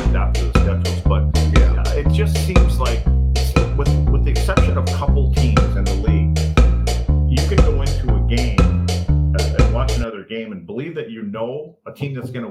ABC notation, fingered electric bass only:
X:1
M:4/4
L:1/8
Q:"Swing" 1/4=120
K:Bb
V:1 name="Fingered electric bass" clef=bass
B,,,2 F,,2 D,, E,, B,,,2 | E,,2 B,,,2 C,,2 B,,, D,, | B,,,2 F,,2 C,, D,, B,,,2 | E,,2 B,,,2 D,,2 F,,,2 |
B,,,2 F,,2 D,,2 B,,,2 |]